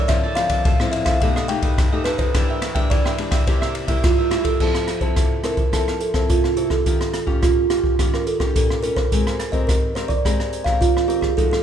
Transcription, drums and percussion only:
0.09 kick medium
0.09 cross-stick medium
0.09 ride medium
0.37 cross-stick medium
0.37 ride medium
0.49 kick medium
0.49 ride medium
0.65 kick medium
0.65 ride soft
0.80 cross-stick medium
0.93 ride soft
1.06 kick medium
1.06 cross-stick medium
1.06 ride medium
1.21 kick medium
1.21 ride soft
1.36 cross-stick medium
1.49 ride medium
1.62 kick medium
1.62 ride soft
1.78 kick medium
1.78 cross-stick medium
1.78 ride medium
2.05 cross-stick medium
2.05 ride soft
2.19 kick medium
2.19 ride soft
2.34 kick medium
2.34 cross-stick medium
2.34 ride medium
2.62 cross-stick medium
2.62 ride medium
2.75 kick medium
2.75 ride soft
2.91 kick medium
2.91 ride medium
3.06 cross-stick medium
3.18 ride medium
3.32 kick medium
3.32 cross-stick medium
3.32 ride medium
3.47 kick medium
3.47 ride medium
3.62 cross-stick medium
3.75 ride medium
3.88 kick medium
3.88 ride medium
4.04 kick medium
4.04 cross-stick medium
4.04 ride medium
4.31 cross-stick medium
4.31 ride soft
4.45 kick medium
4.45 ride soft
4.60 kick medium
4.60 crash medium
4.75 cross-stick medium
4.75 closed hi-hat soft
4.88 cross-stick medium
4.88 closed hi-hat soft
5.01 kick medium
5.01 closed hi-hat soft
5.16 kick medium
5.16 cross-stick medium
5.16 closed hi-hat medium
5.44 cross-stick medium
5.44 closed hi-hat soft
5.57 kick medium
5.57 closed hi-hat soft
5.73 kick medium
5.73 cross-stick medium
5.73 closed hi-hat medium
5.88 cross-stick medium
5.88 closed hi-hat soft
6.01 closed hi-hat soft
6.14 kick medium
6.14 cross-stick medium
6.14 closed hi-hat soft
6.30 kick medium
6.30 closed hi-hat medium
6.44 cross-stick medium
6.57 closed hi-hat soft
6.70 kick medium
6.70 cross-stick medium
6.86 kick medium
6.86 closed hi-hat medium
7.01 cross-stick medium
7.01 closed hi-hat soft
7.14 cross-stick medium
7.14 closed hi-hat medium
7.27 kick medium
7.43 kick medium
7.43 cross-stick medium
7.43 closed hi-hat medium
7.70 cross-stick medium
7.70 closed hi-hat soft
7.84 kick medium
7.99 kick medium
7.99 cross-stick medium
7.99 closed hi-hat medium
8.14 cross-stick medium
8.27 closed hi-hat medium
8.40 kick medium
8.40 cross-stick medium
8.56 kick medium
8.56 closed hi-hat medium
8.70 cross-stick medium
8.83 closed hi-hat medium
8.96 kick medium
8.96 cross-stick medium
9.12 kick medium
9.12 closed hi-hat medium
9.27 cross-stick medium
9.27 closed hi-hat soft
9.40 cross-stick medium
9.40 closed hi-hat medium
9.53 kick medium
9.53 closed hi-hat soft
9.69 kick medium
9.69 cross-stick medium
9.69 closed hi-hat medium
9.96 cross-stick medium
9.96 closed hi-hat soft
10.09 kick medium
10.09 closed hi-hat soft
10.25 kick medium
10.25 cross-stick medium
10.25 closed hi-hat medium
10.40 cross-stick medium
10.40 closed hi-hat soft
10.53 closed hi-hat soft
10.66 kick medium
10.66 cross-stick medium
10.66 closed hi-hat soft
10.82 kick medium
10.82 closed hi-hat medium
10.97 cross-stick medium
11.10 closed hi-hat soft
11.22 kick medium
11.22 cross-stick medium
11.38 kick medium
11.38 closed hi-hat medium
11.53 cross-stick medium
11.53 closed hi-hat soft

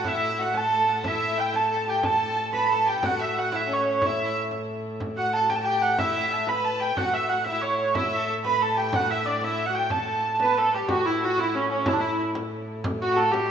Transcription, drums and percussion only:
0.04 frame drum medium
0.20 frame drum soft
0.54 frame drum medium
0.70 frame drum soft
1.04 frame drum medium
1.21 frame drum soft
1.54 frame drum medium
1.70 frame drum soft
2.03 frame drum medium
2.53 frame drum medium
2.71 frame drum soft
2.86 frame drum soft
3.03 frame drum medium
3.36 frame drum soft
3.52 frame drum medium
3.68 frame drum soft
4.02 frame drum medium
4.35 frame drum soft
4.51 frame drum medium
4.68 frame drum soft
5.00 frame drum medium
5.34 frame drum soft
5.50 frame drum medium
5.66 frame drum soft
5.98 frame drum medium
6.31 frame drum soft
6.47 frame drum medium
6.97 frame drum medium
7.31 frame drum soft
7.46 frame drum medium
7.63 frame drum soft
7.95 frame drum medium
8.28 frame drum soft
8.45 frame drum medium
8.61 frame drum soft
8.93 frame drum medium
9.41 frame drum medium
9.58 frame drum soft
9.90 frame drum medium
10.40 frame drum medium
10.56 frame drum soft
10.72 frame drum soft
10.89 frame drum medium
11.22 frame drum soft
11.38 frame drum medium
11.53 frame drum soft
11.86 frame drum medium
12.19 frame drum soft
12.35 frame drum medium
12.52 frame drum soft
12.84 frame drum loud
13.17 frame drum soft
13.34 frame drum medium

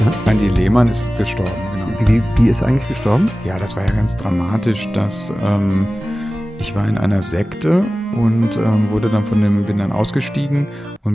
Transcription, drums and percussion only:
0.11 snare medium
0.26 snare loud
0.56 kick medium
0.56 closed hi-hat medium
0.86 closed hi-hat soft
1.15 closed hi-hat medium
1.46 cross-stick medium
1.46 closed hi-hat medium
1.77 closed hi-hat soft
2.07 kick medium
2.07 closed hi-hat medium
2.37 kick medium
2.37 closed hi-hat medium
2.67 closed hi-hat soft
2.97 closed hi-hat medium
3.27 cross-stick medium
3.27 closed hi-hat medium
3.58 closed hi-hat soft
3.88 kick medium
3.88 closed hi-hat medium

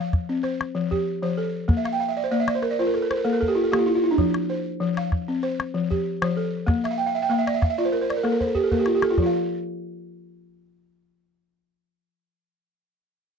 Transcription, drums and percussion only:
0.13 calabash thump medium
0.13 calabash click soft
0.44 calabash click soft
0.61 calabash click soft
0.92 calabash thump soft
1.69 calabash thump medium
1.85 calabash click medium
2.48 calabash click medium
2.63 calabash click soft
2.94 calabash click soft
3.11 calabash click medium
3.42 calabash thump soft
3.73 calabash click medium
4.18 calabash thump medium
4.34 calabash click medium
4.97 calabash click medium
5.12 calabash thump medium
5.12 calabash click soft
5.43 calabash click soft
5.60 calabash click medium
5.91 calabash thump medium
6.22 calabash click medium
6.68 calabash thump medium
6.68 calabash click soft
6.85 calabash click medium
7.31 calabash click soft
7.47 calabash click medium
7.62 calabash thump medium
7.62 calabash click soft
8.10 calabash click soft
8.25 calabash click soft
8.41 calabash thump soft
8.55 calabash thump soft
8.72 calabash thump medium
8.86 calabash click soft
9.02 calabash click medium
9.18 calabash thump medium

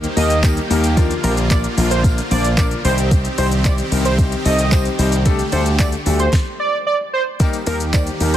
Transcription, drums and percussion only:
0.04 closed hi-hat medium
0.04 shaker medium
0.17 open hi-hat medium
0.17 tambourine medium
0.17 shaker soft
0.30 closed hi-hat medium
0.30 shaker medium
0.44 kick loud
0.44 clap loud
0.44 closed hi-hat medium
0.44 tambourine loud
0.44 shaker medium
0.57 closed hi-hat medium
0.57 shaker medium
0.71 open hi-hat medium
0.71 tambourine medium
0.71 shaker medium
0.84 closed hi-hat medium
0.84 tambourine soft
0.84 shaker medium
0.97 kick loud
0.97 closed hi-hat medium
0.97 tambourine soft
0.97 shaker medium
1.11 closed hi-hat soft
1.11 shaker soft
1.24 open hi-hat medium
1.24 tambourine medium
1.24 shaker medium
1.37 closed hi-hat medium
1.37 tambourine soft
1.37 shaker medium
1.51 kick loud
1.51 clap loud
1.51 closed hi-hat medium
1.51 tambourine medium
1.51 shaker medium
1.64 closed hi-hat medium
1.64 shaker medium
1.77 open hi-hat medium
1.77 tambourine soft
1.77 shaker medium
1.91 closed hi-hat medium
1.91 shaker medium
2.04 kick loud
2.04 closed hi-hat medium
2.04 tambourine medium
2.04 shaker medium
2.18 closed hi-hat medium
2.18 shaker medium
2.31 open hi-hat medium
2.31 tambourine soft
2.31 shaker soft
2.44 closed hi-hat medium
2.44 shaker medium
2.58 kick loud
2.58 clap loud
2.58 closed hi-hat medium
2.58 tambourine loud
2.58 shaker medium
2.71 closed hi-hat medium
2.71 shaker medium
2.85 open hi-hat medium
2.85 tambourine medium
2.85 shaker medium
2.98 closed hi-hat medium
2.98 tambourine soft
2.98 shaker medium
3.11 kick loud
3.11 closed hi-hat medium
3.11 tambourine soft
3.11 shaker medium
3.25 closed hi-hat soft
3.25 shaker soft
3.38 open hi-hat medium
3.38 tambourine medium
3.38 shaker medium
3.52 closed hi-hat medium
3.52 tambourine soft
3.52 shaker medium
3.65 kick loud
3.65 clap loud
3.65 closed hi-hat medium
3.65 tambourine medium
3.65 shaker medium
3.78 closed hi-hat medium
3.78 shaker medium
3.92 open hi-hat medium
3.92 tambourine soft
3.92 shaker medium
4.05 closed hi-hat medium
4.05 tambourine soft
4.05 shaker medium
4.18 kick loud
4.18 closed hi-hat medium
4.18 tambourine medium
4.18 shaker medium
4.32 closed hi-hat medium
4.32 shaker medium
4.45 open hi-hat medium
4.45 tambourine medium
4.45 shaker medium
4.59 closed hi-hat medium
4.59 shaker medium
4.72 kick loud
4.72 clap loud
4.72 closed hi-hat medium
4.72 tambourine loud
4.72 shaker medium
4.85 closed hi-hat medium
4.85 shaker medium
4.99 open hi-hat medium
4.99 tambourine medium
4.99 shaker medium
5.12 closed hi-hat medium
5.12 shaker medium
5.26 kick loud
5.26 closed hi-hat medium
5.26 tambourine soft
5.26 shaker medium
5.39 closed hi-hat medium
5.39 shaker medium
5.52 open hi-hat medium
5.52 tambourine medium
5.52 shaker medium
5.66 closed hi-hat medium
5.66 shaker medium
5.79 kick loud
5.79 clap loud
5.79 closed hi-hat medium
5.79 tambourine medium
5.79 shaker medium
5.92 closed hi-hat medium
5.92 shaker medium
6.06 open hi-hat medium
6.06 tambourine soft
6.06 shaker medium
6.20 closed hi-hat medium
6.20 tambourine soft
6.20 shaker medium
6.33 kick loud
6.33 snare medium
7.40 kick loud
7.40 closed hi-hat medium
7.40 tambourine soft
7.40 shaker medium
7.53 closed hi-hat medium
7.53 tambourine soft
7.53 shaker medium
7.67 open hi-hat medium
7.67 tambourine medium
7.67 shaker medium
7.80 closed hi-hat medium
7.80 shaker medium
7.93 kick loud
7.93 clap loud
7.93 closed hi-hat medium
7.93 tambourine medium
7.93 shaker medium
8.07 closed hi-hat medium
8.07 shaker medium
8.20 open hi-hat medium
8.20 tambourine soft
8.20 shaker medium
8.34 closed hi-hat medium
8.34 shaker medium

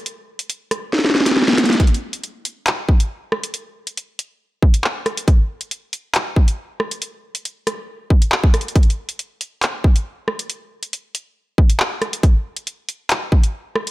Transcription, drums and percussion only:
0.06 closed hi-hat medium
0.39 closed hi-hat medium
0.50 closed hi-hat medium
0.71 cross-stick medium
0.71 closed hi-hat medium
0.93 snare medium
0.99 snare medium
1.05 snare medium
1.10 snare medium
1.15 snare medium
1.20 snare medium
1.26 snare medium
1.26 closed hi-hat medium
1.31 snare medium
1.36 snare medium
1.42 snare medium
1.48 snare medium
1.53 snare medium
1.58 snare loud
1.58 closed hi-hat medium
1.58 open hi-hat medium
1.64 snare medium
1.64 closed hi-hat medium
1.70 snare loud
1.70 closed hi-hat medium
1.75 snare medium
1.80 kick loud
1.80 closed hi-hat medium
1.87 closed hi-hat medium
1.94 closed hi-hat medium
2.13 closed hi-hat medium
2.24 closed hi-hat medium
2.45 closed hi-hat medium
2.67 clap loud
2.67 closed hi-hat medium
2.89 kick medium
3.00 closed hi-hat medium
3.32 cross-stick loud
3.44 closed hi-hat medium
3.54 closed hi-hat medium
3.87 closed hi-hat medium
3.97 closed hi-hat medium
4.19 closed hi-hat medium
4.62 kick medium
4.74 closed hi-hat medium
4.84 clap loud
5.06 cross-stick loud
5.06 closed hi-hat medium
5.17 closed hi-hat medium
5.28 kick loud
5.28 closed hi-hat medium
5.61 closed hi-hat medium
5.71 closed hi-hat medium
5.93 closed hi-hat medium
6.15 clap loud
6.15 closed hi-hat medium
6.36 kick medium
6.48 closed hi-hat medium
6.80 cross-stick medium
6.91 closed hi-hat medium
7.02 closed hi-hat medium
7.35 closed hi-hat medium
7.45 closed hi-hat medium
7.67 cross-stick loud
7.67 closed hi-hat medium
8.10 kick medium
8.22 closed hi-hat medium
8.32 clap loud
8.44 kick loud
8.54 cross-stick loud
8.54 closed hi-hat medium
8.54 open hi-hat medium
8.61 closed hi-hat medium
8.68 closed hi-hat medium
8.76 kick loud
8.76 closed hi-hat medium
8.83 closed hi-hat medium
8.90 closed hi-hat medium
9.09 closed hi-hat medium
9.19 closed hi-hat medium
9.41 closed hi-hat medium
9.63 clap loud
9.63 closed hi-hat medium
9.84 kick medium
9.96 closed hi-hat medium
10.28 cross-stick medium
10.39 closed hi-hat medium
10.50 closed hi-hat medium
10.83 closed hi-hat medium
10.93 closed hi-hat medium
11.15 closed hi-hat medium
11.58 kick medium
11.70 closed hi-hat medium
11.80 clap loud
12.02 cross-stick medium
12.02 closed hi-hat medium
12.13 closed hi-hat medium
12.23 kick loud
12.23 closed hi-hat medium
12.57 closed hi-hat medium
12.67 closed hi-hat medium
12.89 closed hi-hat medium
13.10 clap loud
13.10 closed hi-hat medium
13.32 kick medium
13.44 closed hi-hat medium
13.76 cross-stick loud
13.87 closed hi-hat medium

